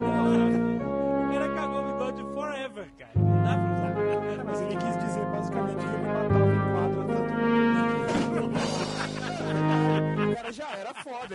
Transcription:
0.00 0.76 A#1 medium
0.00 0.76 A#3 medium
0.00 0.76 A#4 medium
0.79 2.72 C#2 medium
0.79 2.73 C#4 loud
0.79 2.73 C#4 medium
0.79 2.72 C#5 medium
3.15 9.35 G#1 medium
3.15 4.30 G#2 loud
3.15 3.90 F3 medium
3.15 3.91 F3 medium
3.15 3.91 F4 medium
3.94 4.19 G#3 loud
3.94 4.18 G#3 medium
3.94 4.19 G#4 medium
4.19 4.31 G#3 medium
4.19 4.32 G#3 medium
4.19 4.33 G#4 medium
4.45 4.57 G#3 medium
4.45 4.71 G#3 medium
4.45 4.59 G#4 medium
4.71 5.46 F3 medium
4.71 5.47 F3 medium
4.71 5.47 F4 medium
5.50 5.75 G3 medium
5.50 5.63 G4 medium
5.76 6.01 F3 medium
5.76 6.02 F3 medium
5.76 6.02 F4 medium
6.02 6.27 G#3 medium
6.02 6.28 G#3 loud
6.02 6.30 G#4 medium
6.29 7.43 G#2 medium
6.29 7.04 G3 loud
6.29 7.04 G3 medium
6.29 7.04 G4 medium
7.07 8.97 A#3 medium
7.07 8.97 A#3 loud
7.07 8.97 A#4 medium
9.39 10.36 G#1 medium
9.39 10.13 D#3 loud
9.39 10.13 D#4 loud
10.16 10.28 G#3 loud
10.16 10.36 G#3 medium
10.16 10.36 G#4 medium

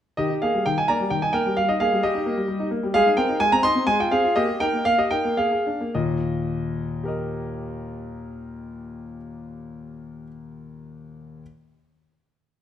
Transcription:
0.17 0.30 D#3 medium
0.17 0.41 G4 medium
0.17 0.32 D#5 medium
0.30 0.43 D#4 soft
0.42 0.55 A#3 soft
0.42 0.65 G#4 medium
0.42 0.66 F5 medium
0.54 0.67 G3 soft
0.66 0.78 D#3 medium
0.66 0.78 G5 medium
0.78 0.90 D#4 soft
0.78 0.89 G#5 medium
0.88 1.01 A#3 soft
0.88 1.10 D5 medium
0.88 1.09 A#5 medium
1.00 1.12 G3 soft
1.10 1.22 D#3 medium
1.10 1.22 G5 medium
1.22 1.35 D#4 soft
1.22 1.34 G#5 medium
1.33 1.46 A#3 soft
1.33 1.55 A#4 medium
1.33 1.54 G5 medium
1.46 1.56 G3 medium
1.57 1.68 G3 medium
1.57 1.69 F5 medium
1.69 1.81 D#4 soft
1.69 1.80 D#5 medium
1.80 1.92 A#3 soft
1.80 2.02 G#4 medium
1.80 2.01 F5 loud
1.92 2.02 G3 medium
2.03 2.14 G3 medium
2.03 2.67 G4 medium
2.03 2.67 D#5 medium
2.15 2.26 D#4 soft
2.26 2.38 A#3 medium
2.37 2.47 G3 medium
2.48 2.59 G3 medium
2.60 2.72 D#4 medium
2.71 2.83 A#3 medium
2.83 2.94 G3 medium
2.94 3.05 G#3 medium
2.94 3.16 G#4 medium
2.94 3.08 F5 loud
3.06 3.18 D#4 soft
3.17 3.29 C4 medium
3.17 3.39 A#4 medium
3.17 3.38 G5 medium
3.29 3.41 D#4 medium
3.40 3.51 G#3 medium
3.40 3.51 G#5 loud
3.52 3.64 C4 medium
3.52 3.63 A#5 loud
3.63 3.75 D#4 medium
3.63 3.86 D#5 medium
3.63 3.84 C6 loud
3.75 3.87 C4 medium
3.87 3.98 G#3 medium
3.87 3.98 G#5 loud
4.00 4.12 F4 medium
4.00 4.11 G5 medium
4.11 4.24 C4 medium
4.11 4.34 G#4 medium
4.11 4.35 F5 medium
4.24 4.35 F4 medium
4.36 4.47 A#3 medium
4.36 4.47 G4 medium
4.36 4.60 D#5 loud
4.48 4.61 G4 soft
4.60 4.73 D#4 medium
4.60 4.84 A#4 medium
4.60 4.85 G5 loud
4.73 4.84 A#3 soft
4.85 4.98 A#3 medium
4.85 4.98 F5 loud
4.98 5.12 G4 soft
4.98 5.11 D#5 medium
5.11 5.25 D#4 medium
5.11 5.36 A#4 medium
5.11 5.38 G5 loud
5.25 5.36 A#3 medium
5.37 5.51 A#3 medium
5.37 5.50 G#4 medium
5.37 5.89 F5 medium
5.52 5.67 G#4 soft
5.66 5.81 D4 soft
5.81 5.94 A#3 soft
5.95 9.15 D#2 medium
5.95 9.15 A#2 medium
5.95 7.07 D#5 medium
7.03 10.24 G4 soft
7.03 10.26 A#4 soft
7.08 10.28 D#5 soft

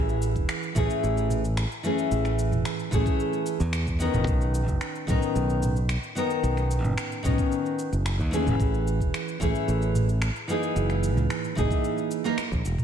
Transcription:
0.00 0.36 A1 medium
0.00 0.72 E3 medium
0.00 0.72 A3 medium
0.00 0.73 C#4 medium
0.00 0.73 G#4 medium
0.09 shaker soft
0.22 shaker medium
0.36 0.45 E1 medium
0.36 kick medium
0.36 shaker soft
0.49 finger snap loud
0.49 shaker soft
0.63 shaker soft
0.75 0.85 A1 medium
0.75 1.40 E3 medium
0.75 1.41 A3 medium
0.75 1.41 C#4 medium
0.75 1.42 G#4 medium
0.75 kick loud
0.75 mid tom medium
0.75 shaker medium
0.90 shaker soft
1.04 1.64 A1 medium
1.04 shaker soft
1.17 shaker soft
1.30 mid tom medium
1.30 shaker medium
1.45 shaker soft
1.57 finger snap loud
1.57 shaker soft
1.72 shaker soft
1.83 2.89 E3 medium
1.83 2.89 A3 medium
1.83 2.90 C#4 medium
1.83 2.90 G#4 medium
1.83 shaker medium
1.99 shaker soft
2.11 2.52 A1 loud
2.11 shaker soft
2.25 finger snap soft
2.25 shaker soft
2.39 shaker medium
2.52 2.61 E1 medium
2.52 mid tom medium
2.52 shaker soft
2.65 finger snap medium
2.65 shaker soft
2.80 shaker soft
2.91 3.02 A1 medium
2.91 3.57 E3 medium
2.91 3.57 A3 medium
2.91 3.58 C#4 medium
2.91 3.58 G#4 medium
2.91 kick loud
2.91 mid tom medium
2.91 shaker medium
3.06 kick loud
3.06 shaker soft
3.20 shaker soft
3.33 shaker soft
3.46 shaker medium
3.60 4.07 E2 loud
3.60 shaker soft
3.73 finger snap loud
3.73 shaker soft
3.87 kick medium
3.87 shaker soft
3.99 5.04 D#3 medium
3.99 5.05 B3 medium
3.99 5.05 C#4 medium
3.99 5.06 A#4 medium
3.99 shaker medium
4.14 4.23 E1 loud
4.14 mid tom medium
4.14 shaker soft
4.27 4.68 B1 loud
4.27 kick loud
4.27 shaker soft
4.41 shaker soft
4.55 shaker medium
4.68 4.77 F#1 medium
4.68 kick medium
4.68 shaker soft
4.81 finger snap medium
4.81 shaker soft
4.95 shaker soft
5.07 5.18 B1 medium
5.07 5.73 D#3 medium
5.07 5.73 B3 medium
5.07 5.74 C#4 medium
5.07 5.74 A#4 medium
5.07 kick loud
5.07 mid tom medium
5.07 shaker medium
5.22 shaker soft
5.35 5.96 B1 medium
5.35 shaker soft
5.50 shaker soft
5.62 mid tom medium
5.62 shaker medium
5.76 shaker soft
5.89 finger snap loud
5.89 shaker soft
6.03 shaker soft
6.15 7.21 D#3 medium
6.15 7.21 B3 medium
6.15 7.22 C#4 medium
6.15 7.22 A#4 medium
6.15 shaker medium
6.30 shaker soft
6.43 6.84 B1 medium
6.43 shaker soft
6.57 finger snap soft
6.57 shaker soft
6.71 shaker medium
6.84 6.93 F#1 medium
6.84 mid tom medium
6.84 shaker soft
6.98 finger snap medium
6.98 shaker soft
7.12 shaker soft
7.23 7.34 B1 medium
7.23 7.89 D#3 medium
7.23 7.89 B3 medium
7.23 7.90 C#4 medium
7.23 7.90 A#4 medium
7.23 kick loud
7.23 mid tom medium
7.23 shaker medium
7.38 kick loud
7.38 shaker soft
7.52 shaker soft
7.66 shaker soft
7.79 shaker medium
7.92 8.19 F#1 medium
7.92 shaker soft
8.06 finger snap loud
8.06 shaker soft
8.19 8.48 D#2 loud
8.19 kick medium
8.19 shaker soft
8.31 9.37 E3 medium
8.31 9.37 A3 medium
8.31 9.38 C#4 medium
8.31 9.38 G#4 medium
8.31 shaker medium
8.47 8.56 F#1 loud
8.47 mid tom medium
8.47 shaker soft
8.60 9.00 A1 medium
8.60 kick loud
8.60 shaker soft
8.74 shaker soft
8.87 shaker medium
9.00 9.10 E1 medium
9.00 kick medium
9.00 shaker soft
9.14 finger snap medium
9.14 shaker soft
9.28 shaker soft
9.40 9.50 A1 medium
9.40 10.05 E3 medium
9.40 10.06 A3 medium
9.40 10.06 C#4 medium
9.40 10.07 G#4 medium
9.40 kick loud
9.40 mid tom medium
9.40 shaker medium
9.55 shaker soft
9.68 10.29 A1 medium
9.68 shaker soft
9.82 shaker soft
9.95 mid tom medium
9.95 shaker medium
10.09 shaker soft
10.22 finger snap loud
10.22 shaker soft
10.36 shaker soft
10.48 11.53 E3 medium
10.48 11.54 A#3 medium
10.48 11.54 D#4 medium
10.48 11.55 G#4 medium
10.48 shaker medium
10.63 shaker soft
10.76 11.17 F#1 loud
10.76 shaker soft
10.90 finger snap soft
10.90 shaker soft
11.03 shaker medium
11.17 11.26 C#2 medium
11.17 mid tom medium
11.17 shaker soft
11.30 finger snap loud
11.30 shaker soft
11.44 shaker soft
11.55 11.66 F#1 medium
11.55 12.21 E3 medium
11.55 12.22 A#3 medium
11.55 12.22 D#4 medium
11.55 12.23 G#4 medium
11.55 kick loud
11.55 mid tom medium
11.55 shaker medium
11.71 kick loud
11.71 shaker soft
11.84 shaker soft
11.98 shaker soft
12.11 shaker medium
12.24 12.35 E3 medium
12.24 12.35 A#3 medium
12.24 12.35 D#4 medium
12.24 12.36 A#4 loud
12.24 shaker soft
12.38 finger snap loud
12.38 shaker soft
12.52 12.61 A#1 medium
12.52 kick medium
12.52 shaker soft
12.65 12.75 E1 loud
12.65 shaker medium
12.78 mid tom medium
12.78 shaker soft

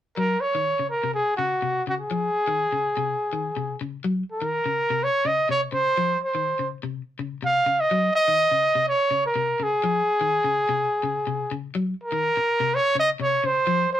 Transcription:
0.17 0.35 F#3 medium
0.17 0.42 A#4 medium
0.41 0.90 C#5 medium
0.55 0.73 D#3 medium
0.79 0.97 C#3 medium
0.90 1.13 A#4 medium
1.04 1.21 C3 medium
1.14 1.37 G#4 medium
1.37 1.56 C#3 medium
1.37 1.83 F#4 medium
1.62 1.80 C3 medium
1.87 2.05 C#3 medium
1.87 1.94 F#4 medium
2.01 3.77 G#4 medium
2.11 2.29 F3 medium
2.48 2.66 D#3 medium
2.72 2.90 C#3 medium
2.97 3.15 C3 medium
3.33 3.50 D#3 medium
3.56 3.74 C3 medium
3.81 3.99 C#3 medium
4.04 4.22 F#3 medium
4.32 5.05 A#4 medium
4.42 4.60 D#3 medium
4.66 4.84 C#3 medium
4.90 5.08 C3 medium
5.04 5.28 C#5 loud
5.25 5.43 C#3 medium
5.25 5.50 D#5 medium
5.49 5.67 C3 medium
5.49 5.61 C#5 medium
5.72 5.91 C#3 medium
5.72 6.19 C5 loud
5.97 6.15 F3 medium
6.25 6.68 C5 medium
6.35 6.53 D#3 medium
6.59 6.77 C#3 medium
6.83 7.01 C3 medium
7.19 7.37 C#3 medium
7.42 7.60 C3 medium
7.42 7.82 F5 loud
7.66 7.84 C#3 medium
7.80 8.15 D#5 medium
7.91 8.09 F#3 medium
8.15 8.84 D#5 loud
8.28 8.46 D#3 medium
8.52 8.69 C#3 medium
8.75 8.93 C3 medium
8.88 9.22 C#5 medium
9.11 9.29 C#3 medium
9.27 9.64 A#4 medium
9.36 9.53 C3 medium
9.60 9.77 C#3 medium
9.60 11.54 G#4 medium
9.84 10.01 F3 medium
10.21 10.38 D#3 medium
10.44 10.62 C#3 medium
10.69 10.87 C3 medium
11.03 11.21 C#3 medium
11.27 11.45 C3 medium
11.51 11.69 C#3 medium
11.75 11.93 F#3 medium
12.04 12.77 A#4 medium
12.12 12.30 D#3 medium
12.37 muted clean electric guitar stroke medium
12.60 12.78 C3 medium
12.75 12.98 C#5 loud
12.95 13.13 C#3 medium
13.00 13.10 D#5 loud
13.20 13.38 C3 medium
13.20 13.48 C#5 medium
13.44 13.62 C#3 medium
13.44 13.93 C5 loud
13.67 13.85 F3 medium
13.93 13.99 C5 medium

